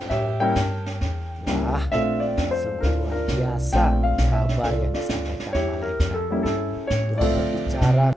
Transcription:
0.10 A2 G4 C#5 E5, brush sweep, kick, snare
0.40 G3 A#3 C#4 E4 A#4 C#5 G5
0.55 G2, kick, snare, hi-hat pedal
0.86 snare
1.01 E2, brush sweep, kick, snare
1.46 C#2 G3 A#3 C#4 E4, kick, snare, hi-hat pedal
1.92 A#1 A3 C4 D4 F4 A4 E5, brush sweep, kick, snare
2.20 D5
2.37 F2, kick, snare, hi-hat pedal
2.51 C5
2.81 D2 D4 F4 A#4, brush sweep, kick, snare
3.12 D4 F4 A#4
3.28 C2, kick, snare, hi-hat pedal
3.73 A#1 A3 C4 D4 F4 D5 G5, brush sweep, kick, snare
4.03 F5
4.18 B1, kick, snare, hi-hat pedal
4.33 E5
4.49 snare
4.63 C2 F4 A4 D5, brush sweep, kick, snare
4.93 F4 A4 D5, muted upright bass stroke, snare
5.09 D2, kick, snare, hi-hat pedal
5.24 snare
5.39 muted upright bass stroke, snare
5.53 E2 E4 G4 C#5, brush sweep, kick, snare
5.82 A#4
6.00 F2, kick, snare, hi-hat pedal
6.14 A4
6.31 G3 A#3 C#4 E4
6.43 G2 C#4 E4 A4, brush sweep, kick, snare
6.76 muted upright bass stroke
6.87 A2 C#5, kick, snare, hi-hat pedal
7.18 F3 F4 A4 D5, kick, ride
7.22 A3 C4 E5
7.36 D3, brush sweep
7.66 kick
7.81 C3, snare, hi-hat pedal

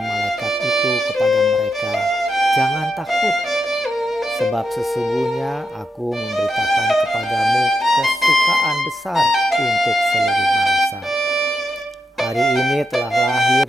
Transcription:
0.01 F5
0.41 D5
0.60 D5
1.17 C5
1.75 D5
1.94 F5
2.31 G5
3.08 F5
3.46 D5
3.66 D5
3.86 A#4
4.22 D5
4.40 C5
4.61 A#4
6.13 D5
6.32 D#5
6.51 G5
6.90 D#5
7.08 F5
7.26 G5
7.84 A#5
8.04 C6
8.22 C6
9.16 A#5
9.34 G5
9.51 F5
10.28 G5
10.66 G5
11.04 D5
12.18 D5
12.36 F5
12.56 G5
12.94 D5
13.12 F5
13.31 G5

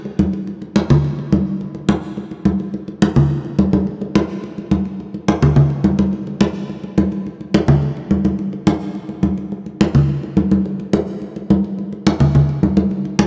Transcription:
0.05 high conga
0.19 high conga
0.33 high conga
0.47 high conga
0.62 high conga
0.76 high conga
0.90 high conga, low conga
1.04 high conga
1.19 high conga
1.33 high conga
1.61 high conga
1.75 high conga
1.89 high conga
2.17 high conga
2.31 high conga
2.45 high conga
2.60 high conga
2.74 high conga
2.88 high conga
3.02 high conga
3.16 high conga, low conga
3.30 high conga
3.45 high conga
3.59 high conga
3.73 high conga
3.87 high conga
4.01 high conga
4.15 high conga
4.44 high conga
4.58 high conga
4.71 high conga
4.85 high conga
5.00 high conga
5.14 high conga
5.28 high conga
5.42 high conga, low conga
5.56 high conga, low conga
5.70 high conga
5.84 high conga
5.99 high conga
6.13 high conga
6.27 high conga
6.41 high conga
6.70 high conga
6.84 high conga
6.98 high conga
7.12 high conga
7.27 high conga
7.41 high conga
7.54 high conga
7.68 high conga, low conga
7.82 high conga
7.97 high conga
8.11 high conga
8.25 high conga
8.39 high conga
8.53 high conga
8.67 high conga
8.95 high conga
9.09 high conga
9.23 high conga
9.38 high conga
9.52 high conga
9.66 high conga
9.81 high conga
9.95 high conga, low conga
10.09 high conga
10.23 high conga
10.37 high conga
10.51 high conga
10.66 high conga
10.80 high conga
10.93 high conga
11.22 high conga
11.36 high conga
11.50 high conga
11.64 high conga
11.79 high conga
11.93 high conga
12.07 high conga
12.20 high conga, low conga
12.35 high conga, low conga
12.49 high conga
12.63 high conga
12.77 high conga
12.91 high conga
13.05 high conga
13.19 high conga

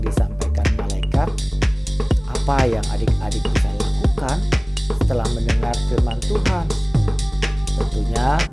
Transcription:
Already playing: G1
0.06 percussion blips
0.17 G1, kick
0.41 D2, closed hi-hat, percussion blips
0.66 kick, clap
0.79 G1, percussion blips
0.90 closed hi-hat
1.03 claves
1.14 G1, kick, mid tom, tambourine
1.27 tambourine, percussion blips
1.38 closed hi-hat, tambourine
1.51 G1, tambourine
1.62 kick, clap, tambourine, percussion blips
1.76 tambourine
1.87 G1, closed hi-hat, tambourine
2.00 tambourine, percussion blips
2.10 G1, kick, tambourine, claves
2.24 tambourine
2.35 G1, closed hi-hat, tambourine, percussion blips
2.49 tambourine
2.59 kick, clap, mid tom, tambourine
2.72 G1, tambourine, percussion blips
2.83 closed hi-hat, tambourine
2.97 tambourine
3.08 G1, kick, mid tom, tambourine, percussion blips
3.21 tambourine
3.31 closed hi-hat, tambourine
3.45 G1, tambourine, percussion blips, claves
3.56 kick, clap, tambourine
3.69 tambourine
3.80 G1, closed hi-hat, tambourine, percussion blips
3.94 tambourine
4.04 G1, kick, tambourine
4.17 tambourine, percussion blips
4.28 G1, closed hi-hat, tambourine
4.42 tambourine
4.53 kick, clap, tambourine, percussion blips
4.66 G1, tambourine
4.77 closed hi-hat, tambourine, claves
4.90 tambourine, percussion blips
5.01 G1, kick, mid tom, tambourine
5.15 tambourine
5.25 closed hi-hat, tambourine, percussion blips
5.39 G1, tambourine
5.50 kick, clap, tambourine
5.63 tambourine, percussion blips
5.73 G1, closed hi-hat, tambourine
5.87 tambourine
5.98 G1, kick, tambourine, percussion blips
6.11 tambourine, claves
6.22 G1, closed hi-hat, tambourine
6.35 tambourine, percussion blips
6.46 kick, clap, mid tom, tambourine
6.60 G1, tambourine
6.70 closed hi-hat, tambourine, percussion blips
6.84 tambourine
6.95 G1, mid tom, tambourine
7.08 tambourine, percussion blips
7.19 closed hi-hat, tambourine
7.32 G1, tambourine
7.43 clap, tambourine, percussion blips, claves
7.57 tambourine
7.67 G1, closed hi-hat, tambourine
7.81 tambourine, percussion blips
7.91 G1, tambourine
8.05 tambourine
8.16 G1, closed hi-hat, tambourine, percussion blips
8.29 tambourine
8.40 clap, tambourine

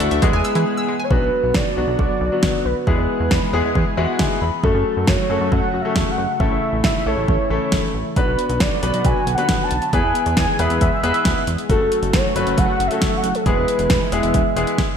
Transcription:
Already playing: E3 A3 D4 E4 F#4
0.00 D2 A4, closed hi-hat
0.11 D2 E5, closed hi-hat
0.22 E2 G#3 B3 E4 G#4, kick, closed hi-hat
0.33 E2 G#5
0.44 E6, closed hi-hat
0.55 E3 G#3, closed hi-hat
0.77 E6
0.88 G#3
1.00 G#5
1.04 C#5
1.11 B1 D3 F#3 B3 D4 F#4 B4, kick
1.22 B1
1.43 B1
1.54 B1 D5, kick, snare
1.77 B1 F#3 B3 D4 F#4
1.88 B1
1.99 B1 D5, kick
2.21 B1
2.32 F#3 B3 D4 F#4
2.43 A1, kick, snare
2.65 B1 B4
2.87 E2 E3 G#3 B3 E4 G#4 B4, kick
2.98 E2
3.20 E2
3.31 E2, kick, snare
3.53 E2 G#3 B3 E4 G#4
3.64 E2
3.75 E2, kick
3.97 E2 G#3 B3 E4 F#4 E5
4.05 F#5
4.19 D2 G#5, kick, snare
4.41 E2 B5
4.63 F#2 C#3 F#3 A3 C#4 F#4 A4, kick
4.75 F#2
4.97 F#2
5.07 F#2 C#5, kick, snare
5.30 F#2 A3 C#4 F#4 A4
5.41 F#2
5.52 F#2 F#5, kick
5.74 F#2
5.81 A3 C#4 F#4 A4 E5
5.96 E2, kick, snare
6.11 F#5
6.18 F#2
6.40 A1 E3 A3 C#4 E4 A4 E5, kick
6.51 A1
6.73 A1
6.84 A1 E5, kick, snare
7.06 A1 A3 C#4 E4 A4 C#5
7.17 A1
7.28 A1 C#5, kick
7.50 A1 A3 C#4 E4 A4 C#5
7.72 G#1, kick, snare
7.94 A1
8.16 B1 D3 F#3 B3 D4 F#4 B4, kick, closed hi-hat
8.28 B1
8.39 closed hi-hat
8.49 B1, closed hi-hat
8.60 B1 D5, kick, snare, closed hi-hat
8.83 B1 B3 D4 F#4 B4, closed hi-hat
8.94 B1, closed hi-hat
9.05 B1 G#5, kick, closed hi-hat
9.27 B1, closed hi-hat
9.34 B3 D4 F#4 B4 F#5, closed hi-hat
9.49 A1, kick, snare, closed hi-hat
9.64 A5
9.71 B1, closed hi-hat
9.82 closed hi-hat
9.93 E2 E3 G#3 B3 E4 G#4 B4 G#5, kick, closed hi-hat
10.04 E2
10.15 closed hi-hat
10.26 E2, closed hi-hat
10.37 E2 G#5, kick, snare, closed hi-hat
10.59 E2 B3 E4 G#4 B4 E5, closed hi-hat
10.70 E2, closed hi-hat
10.81 E2 E5, kick, closed hi-hat
11.03 E2 B3 E4 G#4 B4 E5, closed hi-hat
11.14 closed hi-hat
11.25 D2, kick, snare, closed hi-hat
11.47 E2, closed hi-hat
11.58 closed hi-hat
11.69 F#1 C#3 F#3 A3 C#4 F#4 A4, kick, closed hi-hat
11.81 F#1
11.92 closed hi-hat
12.03 F#1, closed hi-hat
12.13 F#1 C#5, kick, snare, closed hi-hat
12.36 F#1 A3 C#4 F#4 B4, closed hi-hat
12.47 F#1, closed hi-hat
12.58 F#1 F#5, kick, closed hi-hat
12.80 F#1, closed hi-hat
12.87 A3 C#4 F#4 A4 E5, closed hi-hat
13.02 E1, kick, snare, closed hi-hat
13.17 F#5
13.24 F#1, closed hi-hat
13.35 A4, closed hi-hat
13.46 E1 B2 E3 G#3 B3 E4 G#4 B4, kick, closed hi-hat
13.57 E1
13.68 closed hi-hat
13.79 E1, closed hi-hat
13.90 E1, kick, snare, closed hi-hat
14.12 E1 G#3 B3 E4 G#4 E5, closed hi-hat
14.23 E1, closed hi-hat
14.34 E1, kick, closed hi-hat
14.56 E1 G#3 B3 E4 G#4, closed hi-hat
14.67 closed hi-hat
14.78 kick, snare

